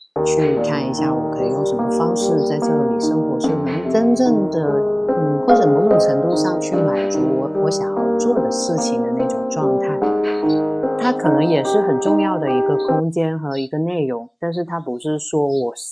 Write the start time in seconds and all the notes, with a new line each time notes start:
0.16 D#2
0.57 A#2
0.98 D#3
1.39 G3
1.79 A#3
2.20 G3
2.62 A#3
3.03 D#3
3.44 F2
3.85 C3
4.26 D#3
4.68 G#3
5.08 C4
5.49 G#3 F5
5.91 C4 D#5
6.32 D#3
6.73 G2
7.14 D#3
7.55 G3
7.97 A#3
8.37 C4
8.78 A#3
9.19 C4
9.61 G3
10.01 G#2
10.43 D#3
10.83 C4
11.24 D#4
11.65 G4
12.06 D#4
12.47 G4
12.88 C4